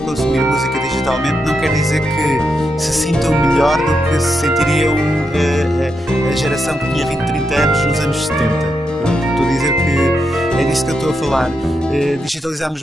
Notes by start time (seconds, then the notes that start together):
Already playing: G2 G4 C5 D#5
0.00 A#3 D#4 G4
0.18 C2 C3 G3 C4 E4 G4 C5 E5
0.38 A#4
0.55 G3 C4 E4 G4
0.74 C4 E4 G4 C5
0.92 C2 G3 C4 E4 G4
1.10 C4 E4 G4 D#5
1.28 A#1 E5
1.47 C4 E4 G4 E5
1.65 G#1 G#3 C4 D#4 G#4 A#4 C5 D#5
2.02 G#3 C4 D#4 A#4
2.20 C4 D#4 A#4
2.39 D#2 G#3 C4 D#4 A#4
2.57 C4 D#4 A#4
2.77 G#4 C5 D#5
2.94 C4 D#4 A#4
3.13 A#1 A#2 F3 C#4 F4 A#4 C#5
3.32 A#4
3.50 F3 C#4 F4 A#4
3.68 C#4 F4 A#4 C#5
3.87 F1 F3 C#4 F4 A#4
4.05 C#4 F4 A#4 D#5
4.24 F5
4.42 C#4 F4 A#4 F5
4.60 G#1 G#3 C4 F4 G#4 C5
4.97 G#3 C4 F4 G#4
5.15 C4 F4 G#4
5.34 F2 G#3 C4 F4 G#4
5.52 C4 F4 G#4
5.89 C4 F4 G#4
6.07 C2 C3 G3 C4 E4 G4 C5
6.45 G3 C4 E4 G4 E5
6.63 C4 E4 G4
6.80 C2 G3 C4 E5
6.85 E4 G4
7.01 C4 E4 G4
7.19 A#1 G5
7.38 C4 E4 G4
7.55 G#1 G#3 C4 D#4 G#4 A#4 C5 F5
7.93 G#3 C4 D#4 A#4 D#5
8.12 C4 D#4 A#4
8.30 D#2 G#3 C4 D#4 A#4 D#5
8.50 C4 D#4 A#4
8.87 C4 D#4 A#4
9.03 A#1 A#2 F3 C#4 F4 A#4
9.07 A#4
9.22 A#4
9.41 F3 C#4 F4 A#4
9.60 C#4 F4 A#4 C5
9.77 F1 F3 C#4 F4 A#4
9.97 C#4 F4 A#4 C#5
10.14 D#5
10.33 C#4 F4 A#4 E5
10.50 C2 C3 G3 C4 E4 G4 C5
10.90 G3 C4 E4 G4
11.07 C4 E4 G4
11.25 C#2 G3 C4 E4 G4
11.44 C4 E4 G4
11.64 E2
11.81 C4 E4 G4
12.00 F2 C3 F3 G#3 C4 G#4
12.18 F3 G#3 C4 G#4